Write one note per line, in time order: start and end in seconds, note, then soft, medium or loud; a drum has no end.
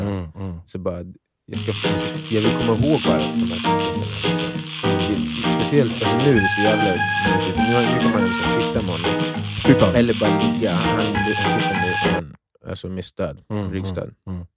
1.54 1.84 G#2 medium
1.54 high conga soft
1.54 long guiro medium
1.84 2.08 D#3 medium
1.84 2.05 B3 medium
1.84 2.05 D#4 medium
1.84 2.05 G#4 medium
1.84 high conga medium
1.84 short guiro medium
1.99 short guiro medium
2.14 2.26 D#3 medium
2.14 high conga soft
2.14 long guiro medium
2.44 2.69 B2 medium
2.44 2.65 B3 medium
2.44 2.65 D#4 medium
2.44 2.65 G#4 medium
2.44 high conga medium
2.44 short guiro medium
2.59 short guiro medium
2.74 3.04 D#2 medium
2.74 high conga soft
2.74 long guiro medium
3.04 3.29 A#2 medium
3.04 3.25 A#3 medium
3.04 3.25 D#4 medium
3.04 3.26 G4 medium
3.04 high conga medium
3.04 short guiro medium
3.19 short guiro medium
3.34 3.46 A#2 medium
3.34 high conga soft
3.34 long guiro medium
3.64 3.89 G2 medium
3.64 3.85 A#3 medium
3.64 3.86 D#4 medium
3.64 3.86 A#4 medium
3.64 high conga medium
3.64 short guiro medium
3.79 short guiro medium
3.94 4.24 G#2 medium
3.94 high conga soft
3.94 long guiro medium
4.23 4.49 D#3 medium
4.23 4.45 B3 medium
4.23 4.45 D#4 medium
4.23 4.46 G#4 medium
4.23 high conga medium
4.23 short guiro medium
4.38 short guiro medium
4.53 4.66 D#3 medium
4.53 high conga soft
4.53 long guiro medium
4.83 5.08 B2 medium
4.83 5.05 B3 medium
4.83 5.05 D#4 medium
4.83 5.05 G4 medium
4.83 high conga medium
4.83 short guiro medium
4.99 short guiro medium
5.14 5.43 D#2 medium
5.14 high conga soft
5.14 long guiro medium
5.43 5.68 A#2 medium
5.43 5.65 A#3 medium
5.43 5.65 D#4 medium
5.43 5.65 G4 medium
5.43 high conga medium
5.43 short guiro medium
5.59 high conga medium
5.59 short guiro medium
5.74 5.86 A#2 medium
5.74 long guiro medium
5.90 low conga medium
6.04 6.29 G2 medium
6.04 6.25 A#3 medium
6.04 6.25 D#4 medium
6.04 6.26 G4 medium
6.04 low conga medium
6.04 short guiro medium
6.19 low conga medium
6.19 short guiro medium
6.35 6.71 G#2 medium
6.35 6.66 G#5 loud
6.35 bombo low medium
6.35 high conga soft
6.35 long guiro medium
6.64 6.86 B3 medium
6.64 6.86 D#4 medium
6.64 6.86 G#4 medium
6.64 6.92 G5 medium
6.64 bombo rim medium
6.64 high conga medium
6.64 short guiro medium
6.80 6.92 D#3 medium
6.80 short guiro medium
6.94 7.19 G#2 medium
6.94 7.37 G#5 medium
6.94 high conga soft
6.94 long guiro medium
7.25 7.49 G#2 medium
7.25 7.46 B3 medium
7.25 7.46 D#4 medium
7.25 7.46 A#4 medium
7.25 bombo low medium
7.25 bombo rim medium
7.25 high conga medium
7.25 short guiro medium
7.40 short guiro medium
7.55 7.91 D#2 medium
7.55 7.87 G5 medium
7.55 bombo low medium
7.55 high conga soft
7.55 long guiro medium
7.84 8.06 A#3 medium
7.84 8.06 D#4 medium
7.84 8.06 G4 medium
7.84 7.99 D#5 medium
7.84 bombo rim medium
7.84 high conga medium
7.84 short guiro medium
8.00 8.12 A#2 medium
8.00 8.14 C#5 medium
8.00 short guiro medium
8.14 8.39 D#2 medium
8.14 8.57 A#4 medium
8.14 bombo rim medium
8.14 high conga soft
8.14 long guiro medium
8.43 8.68 D#2 medium
8.43 8.65 A#3 medium
8.43 8.65 D#4 medium
8.43 8.66 A#4 medium
8.43 bombo low medium
8.43 bombo rim medium
8.43 high conga medium
8.43 short guiro medium
8.60 short guiro medium
8.74 9.10 G#2 medium
8.74 bombo low medium
8.74 high conga soft
8.74 long guiro medium
9.04 9.26 B3 medium
9.04 9.26 D#4 medium
9.04 9.26 G#4 medium
9.04 bombo rim medium
9.04 high conga medium
9.04 short guiro medium
9.19 9.32 D#3 medium
9.19 short guiro medium
9.34 9.59 G#2 medium
9.34 bombo rim medium
9.34 high conga soft
9.34 long guiro medium
9.64 9.89 G#2 medium
9.64 9.86 B3 medium
9.64 9.86 D#4 medium
9.64 9.86 B4 medium
9.64 bombo low medium
9.64 bombo rim medium
9.64 high conga medium
9.64 short guiro medium
9.79 short guiro medium
9.94 10.30 D#2 medium
9.94 bombo low medium
9.94 high conga soft
9.94 long guiro medium
10.24 10.45 A#3 medium
10.24 10.46 D#4 medium
10.24 10.46 G4 medium
10.24 bombo rim medium
10.24 high conga medium
10.24 short guiro medium
10.40 10.52 A#2 medium
10.40 short guiro medium
10.55 10.79 D#2 medium
10.55 high conga soft
10.55 long guiro medium
10.70 high conga medium
10.83 11.08 D#3 medium
10.83 11.05 A#3 medium
10.83 11.05 D#4 medium
10.83 11.05 A#4 medium
10.83 bombo low medium
10.83 bombo rim medium
10.83 low conga medium
10.83 short guiro medium
10.99 low conga medium
10.99 short guiro medium
11.14 11.50 G#2 medium
11.14 11.45 G#5 medium
11.14 bombo low medium
11.14 high conga soft
11.14 high timbale medium
11.14 long guiro medium
11.44 11.65 B3 medium
11.44 11.66 D#4 medium
11.44 11.66 G#4 medium
11.44 11.75 G5 medium
11.44 bombo rim medium
11.44 high conga medium
11.44 high timbale medium
11.44 short guiro medium
11.59 11.71 D#3 medium
11.59 high timbale medium
11.59 short guiro medium
11.73 11.99 G#2 medium
11.73 12.15 G#5 medium
11.73 high conga soft
11.73 high timbale medium
11.73 long guiro medium
12.04 12.19 E2 medium
12.04 12.19 B3 medium
12.04 12.19 D#4 medium
12.04 12.19 G#4 medium
12.04 bombo low medium
12.04 bombo rim medium
12.04 high conga medium
12.04 high timbale medium
12.04 low timbale medium
12.04 short guiro medium